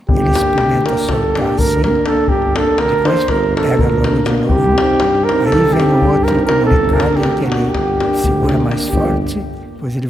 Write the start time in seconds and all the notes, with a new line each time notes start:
0.09 G1 G4, davul low
0.22 davul high
0.35 A#3 D4, davul high
0.58 D2, davul high
0.73 davul high
0.86 A#3 D4 A#4, davul high
0.97 davul high
1.09 G1 A4, davul high, davul low
1.23 davul high
1.35 A#3 D4 G4, davul high
1.47 davul high
1.59 D2 A#4, davul low
1.84 A#3 D4 A#4, davul high
1.95 davul high
2.06 A#3 D4 A4, davul high
2.17 davul high
2.28 G1 G4, davul low
2.42 davul high
2.56 A#3 D4 A4, davul high
2.78 D2 A#4, davul high
2.92 davul high
3.04 A#3 D4 C5, davul high
3.18 davul high
3.28 G1 A#4, davul high, davul low
3.43 davul high
3.56 A#3 D4 A4, davul high
3.69 davul high
3.79 D2 A#4, davul low
4.04 A#3 D4, davul high
4.17 davul high
4.26 A#3 D4, davul high
4.38 davul high
4.49 C2 G4, davul low
4.64 davul high
4.78 C4 D#4, davul high
4.99 G2, davul high
5.15 davul high
5.24 A#4
5.29 C4 D#4, davul high
5.41 davul high
5.46 A4
5.52 C2, davul high, davul low
5.67 davul high
5.73 G4
5.80 C4 D#4, davul high
5.91 davul high
6.02 G2, davul low
6.24 A#4
6.28 C4 D#4, davul high
6.39 davul high
6.46 A#4, davul high
6.51 C4 D#4
6.61 davul high
6.66 A4
6.71 G1, davul low
6.84 davul high
6.94 A#4
7.00 A#3 D4, davul high
7.13 G4, davul high
7.23 D2, davul high
7.44 F#4
7.50 A#3 D4, davul high
7.68 G4
7.73 G1, davul high, davul low
7.88 davul high
8.00 A#3 D4, davul high
8.13 davul high
8.24 D2, davul low
8.48 A#3 D4, davul high
8.60 davul high
8.70 A#3 D4, davul high
8.83 davul high
8.89 G1 G4
8.93 A#3 D4, davul low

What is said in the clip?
ele experimenta soltar assim, depois pega logo de novo. Aí vem um outro comunicado em que ele segura mais forte, depois ele